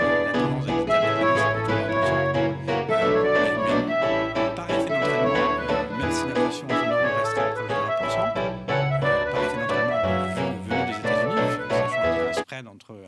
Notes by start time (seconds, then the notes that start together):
Already playing: G#4 D5
0.00 E1 E3 B3 D4 G#4 B4
0.33 C#2 E3 B3 D4 G#4 B4
0.66 B1 E3 B3 D4 G#4 B4
0.87 G#4 E5
1.00 A1 C#3 E3 G#3 A3 C#4 E4 G#4 A4
1.21 E4 C#5
1.34 A1 C#3 E3 G#3 A3 C#4 E4 G#4 A4
1.54 C#4 A4
1.67 G#1 C#3 E3 G#3 A3 C#4 E4 G#4 A4 B4
1.88 E4 C#5
2.00 F#1 C#3 E3 F#3 A#3 C#4 E4 F#4 A#4
2.34 C#3 E3 F#3 A#3 C#4 E4 F#4 A#4
2.67 C#3 E3 F#3 A#3 C#4 E4 F#4 A#4
2.89 A4 E5
3.01 B1 B2 F#3 A3 D4 F#4 B4
3.12 E4 C#5
3.20 F#4 D5
3.35 B2 F#3 A3 D4 F#4 B4
3.55 E4 C#5
3.67 B2 F#3 A3 D4 F#4 B4 D5
3.87 G4 E5
4.01 A1 E3 G3 C#4 E4 A4
4.35 E3 G3 C#4 E4 A4
4.69 E3 G3 C#4 E4 A4
4.89 A4 E5
5.01 D2 D3 F#3 A3 B3 D4 F#4 B4
5.24 E4 C#5
5.34 D3 F#3 A3 B3 D4 F#4 B4
5.58 D4 B4
5.68 D3 F#3 A3 B3 D4 F#4 B4
5.73 A4
5.90 D4 B4
6.01 E2 E3 B3 D4 G#4 B4
6.35 E3 B3 D4 G#4 B4
6.69 E3 B3 D4 G#4 B4 E5
6.90 D5
7.00 A1 C#3 E3 C#5
7.04 A3 C#4 G#4
7.23 A4
7.36 C#3 E3 A3 C#4 G#4
7.56 B4
7.69 C#3 E3 A3 C#4 G#4 C#5
7.88 E5
8.00 A1 E3 G3 C#4 E4 A4
8.34 B1 E3 G3 C#4 E4 A4
8.68 C#2 E3 G3 C#4 E4 A4 F#5
8.90 E5
9.01 D2 D3 F#3 A3 D4 F#4 B4 D5
9.25 B4
9.35 D2 D3 F#3 A3 D4 F#4 B4
9.55 C#5
9.68 E2 D3 F#3 A3 D4 F#4 B4 D5
9.89 E5
10.02 F#2 C#3 E3 A#3 C#4 F#4
10.36 C#3 E3 A#3 C#4 F#4
10.69 C#3 E3 A#3 C#4 F#4 F#5
10.91 E5
11.02 B1 B2 F#3 A3 D4 F#4 B4 D5
11.25 A4
11.36 B2 F#3 A3 D4 F#4 B4
11.59 B4
11.70 B2 F#3 A3 D4 F#4 B4 C#5
11.92 E5
12.02 E2 E3 B3 D4 G#4 B4
12.36 E3 B3 D4 G#4 B4